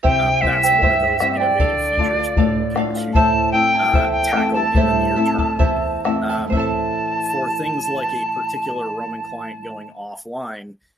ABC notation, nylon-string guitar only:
X:1
M:2/4
L:1/8
Q:1/4=72
K:Am
V:1 name="Nylon-string guitar"
C, [G,CE] G,, [G,CE] | D, [A,DF] A,, [A,DF] | A,, [A,CE] E,, [A,CE] | A,, [A,CE] E,, [A,CE] |
[A,,E,CEAe]4- | [A,,E,CEAe]4 |]